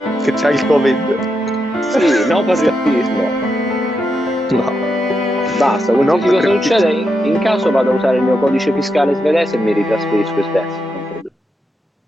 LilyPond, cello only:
\new Staff \with { instrumentName = "Cello" } { \time 4/4 \key g \mixolydian \tempo 4 = 107 c'2 a4 d'4 | c'2 b4 c'4 | b2 a4 b4 | a2 g4. r8 |
e1 | }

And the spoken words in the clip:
Che c'hai il Covid. Sì, no patriottismo. No. Basta, qualsiasi no, cosa succede, in, in, caso vado a usare il mio codice fiscale svedese e mi ritrasferisco in Svezia, non è un problema.